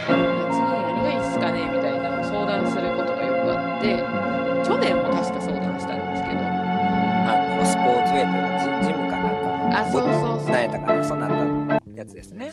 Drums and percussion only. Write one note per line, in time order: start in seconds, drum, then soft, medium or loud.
0.08 taiko medium
0.71 taiko medium
1.33 taiko medium
1.96 taiko medium
2.17 taiko low medium
2.58 taiko medium
3.21 taiko medium
3.84 taiko medium
4.46 taiko medium
4.67 taiko low medium
5.08 taiko medium
5.71 taiko medium
6.34 taiko medium
6.96 taiko medium
7.17 taiko low medium
7.58 taiko medium
8.20 taiko medium
8.82 taiko medium
9.44 taiko low-mid medium
9.65 taiko high medium
9.85 taiko low medium
10.05 taiko medium
10.67 taiko medium
11.28 taiko medium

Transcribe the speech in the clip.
な次に何がいいっすかね？みたいなのを相談することがよくあって、うん。去年も確か相談したんですけど、うーん。あの、スポーツウェイというか、ジジムかなんかの。あ、そうそうそう。何やったかなそうなったやつですね。